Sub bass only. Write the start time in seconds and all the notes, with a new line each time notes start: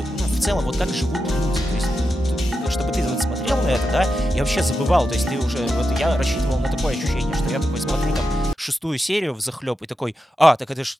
0.19 A#1
0.46 F1
0.73 F1
1.29 F1
1.99 C2
2.39 A#1
2.66 A#1
2.94 A#1
3.48 A#1
4.18 F1
4.58 D#2
4.87 C2
5.13 C2
5.69 C2
6.38 G1
6.79 D#1
7.07 D#1
7.34 D#1
7.89 D#1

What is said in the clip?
ну, в целом, вот как живут люди, то есть, э, чтобы ты вот смотрел на это, да, и вообще забывал, то есть ты уже, вот я рассчитывал на такое ощущение, что я такой смотрю там шестую серию в захлеб и такой, а, так это же